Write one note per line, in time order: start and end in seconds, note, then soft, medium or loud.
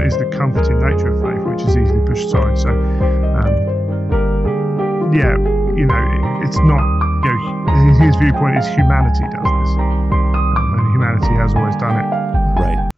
0.00 0.10 D#2 loud
0.00 0.32 D#3 medium
0.00 0.33 G3 medium
0.00 0.35 C4 medium
0.00 0.36 G4 loud
0.12 0.54 C5 medium
0.32 0.48 D#3 medium
0.32 0.49 G3 medium
0.32 0.50 C4 medium
0.36 0.51 G4 medium
0.54 0.91 C#2 loud
0.54 0.78 F3 medium
0.54 0.79 G#3 loud
0.54 0.80 C#4 loud
0.54 0.88 A#4 loud
0.58 0.80 G#4 loud
0.87 1.08 F2 loud
0.87 1.12 F3 medium
0.87 1.12 G#3 medium
0.87 1.13 C#4 medium
0.87 1.21 G#4 medium
0.92 1.14 G#4 medium
1.06 1.22 C#2 loud
1.21 1.83 F3 medium
1.21 1.84 G#3 medium
1.21 1.85 C#4 medium
1.21 1.43 G4 medium
1.25 1.86 G#4 medium
1.45 1.65 F4 medium
1.67 2.10 C#2 loud
1.67 1.88 G4 medium
1.90 2.10 G#4 medium
2.12 2.32 G#4 medium
2.31 2.98 C2 loud
2.31 2.56 D#3 loud
2.31 2.56 G3 medium
2.31 2.57 C4 loud
2.31 2.65 C5 loud
2.36 2.58 G4 loud
2.65 2.89 D#3 medium
2.65 2.90 G3 medium
2.65 2.91 C4 medium
2.65 2.99 A#4 medium
2.70 2.92 G4 medium
2.98 3.58 C2 loud
2.98 3.61 D#3 medium
2.98 3.62 G3 medium
2.98 3.63 C4 medium
2.98 3.21 C5 medium
3.03 3.64 G4 medium
3.23 3.43 D#5 medium
3.45 3.65 D5 medium
3.56 4.09 G2 loud
3.67 4.09 C5 medium
3.88 4.04 D#3 medium
3.88 4.05 G3 medium
3.88 4.06 C4 medium
3.92 4.06 A#4 medium
4.09 4.47 G1 loud
4.09 4.34 D3 loud
4.09 4.34 G3 medium
4.09 4.35 A#3 medium
4.09 4.43 A#4 loud
4.14 4.36 G4 loud
4.43 4.67 D3 medium
4.43 4.77 D3 loud
4.43 4.68 G3 medium
4.43 4.69 A#3 medium
4.43 4.76 G#4 medium
4.47 4.69 G4 medium
4.76 5.39 D3 medium
4.76 5.40 G3 medium
4.76 5.41 A#3 medium
4.76 4.99 G4 medium
4.81 5.41 G4 medium
5.01 5.21 F4 medium
5.23 5.69 G1 loud
5.23 5.43 G4 medium
5.45 5.66 G#4 medium
5.67 5.80 F1 loud
5.67 5.87 G4 medium
5.79 5.89 G1 loud
5.88 6.25 C2 loud
5.88 6.12 D#3 medium
5.88 6.13 G3 medium
5.88 6.13 C4 medium
5.88 6.21 C6 loud
5.92 6.14 G4 loud
6.21 6.34 C3 loud
6.21 6.45 D#3 medium
6.21 6.46 G3 medium
6.21 6.47 C4 medium
6.21 6.54 A#5 medium
6.25 6.47 G4 medium
6.54 6.91 C2 loud
6.54 7.17 D#3 medium
6.54 7.17 G3 medium
6.54 7.18 C4 medium
6.54 6.76 C6 medium
6.58 7.19 G4 medium
6.78 6.99 D#6 medium
6.90 7.21 D#2 loud
7.01 7.21 D6 medium
7.23 7.65 C6 medium
7.43 7.60 D#3 medium
7.43 7.60 G3 medium
7.43 7.61 C4 medium
7.48 7.62 G4 medium
7.65 8.02 C#2 loud
7.65 7.89 F3 loud
7.65 7.90 G#3 loud
7.65 7.91 C#4 loud
7.65 7.99 A#5 loud
7.69 7.92 G#4 loud
7.98 8.19 F2 loud
7.98 8.23 F3 medium
7.98 8.23 G#3 medium
7.98 8.24 C#4 medium
7.98 8.32 G#5 medium
8.03 8.25 G#4 medium
8.17 8.33 C#2 loud
8.32 8.95 F3 medium
8.32 8.95 G#3 medium
8.32 8.96 C#4 medium
8.32 8.54 G5 medium
8.36 8.97 G#4 medium
8.56 8.76 F5 medium
8.78 9.21 C#2 loud
8.78 8.99 G5 medium
9.01 9.21 G#5 medium
9.23 9.43 G#5 medium
9.42 10.09 C2 loud
9.42 9.67 D#3 loud
9.42 9.68 G3 loud
9.42 9.68 C4 loud
9.42 9.77 C6 loud
9.47 9.69 G4 loud
9.76 10.01 D#3 medium
9.76 10.01 G3 medium
9.76 10.02 C4 medium
9.76 10.10 A#5 medium
9.81 10.03 G4 medium
10.10 10.69 C2 loud
10.10 10.72 D#3 medium
10.10 10.73 G3 medium
10.10 10.74 C4 medium
10.10 10.32 C6 medium
10.14 10.75 G4 medium
10.34 10.54 D#6 medium
10.56 10.76 D6 medium
10.67 11.20 G2 loud
10.78 11.20 C6 medium
10.99 11.15 D#3 medium
10.99 11.16 G3 medium
10.99 11.17 C4 medium
11.03 11.17 A#4 medium
11.20 11.58 G1 loud
11.20 11.45 D3 loud
11.20 11.46 G3 medium
11.20 11.46 A#3 medium
11.20 11.54 A#5 loud
11.25 11.47 G4 loud
11.54 11.78 D3 medium
11.54 11.88 D3 loud
11.54 11.79 G3 medium
11.54 11.80 A#3 medium
11.54 11.87 G#5 medium
11.59 11.81 G4 medium
11.87 12.50 D3 medium
11.87 12.51 G3 medium
11.87 12.52 A#3 medium
11.87 12.10 G5 medium
11.92 12.53 G4 medium
12.12 12.32 F5 medium
12.34 12.80 G1 loud
12.34 12.54 G5 medium
12.57 12.77 G#5 medium
12.78 12.91 F1 loud
12.78 12.91 G5 medium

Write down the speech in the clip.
is the comforting nature of faith, which is easily pushed aside. So, um, yeah, you know, it, it's not. You know, his viewpoint is humanity does this, um, and humanity has always done it. right.